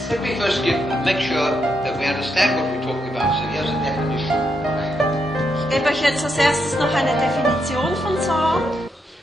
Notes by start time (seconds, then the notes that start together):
Already playing: C2 D#5
0.18 G2
0.57 C3 C4 G4
0.73 F5
0.90 C3 C4 G4 G5
1.30 C3
1.46 D#5
1.63 C3 C4 G4 F5
2.03 G2
2.41 C3 C4 G4 D#5
2.83 C3
3.20 G#1 G#5
3.60 D#2
3.96 D#3 C4 G#4
4.30 D#3 C4 G#4 F5
4.64 D#3 D#5
5.00 D#3 C4 G#4 D5
5.35 D#2 C5
5.71 D#3 C4 G#4
6.06 D#3
6.38 G1 A#4
6.72 D#3 C5
6.84 D5
6.93 F5
7.02 D#5
7.09 A#3 D#4 F5
7.16 G5
7.26 F5
7.36 D#5
7.45 F1 D5
7.83 F3
8.16 G#3 C4 C5
8.53 A#1 A#4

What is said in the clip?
Let me first give, make sure that we understand what we're talking about. So here's a definition of anger. Ich gebe euch jetzt als erstes noch eine Definition von Zorn.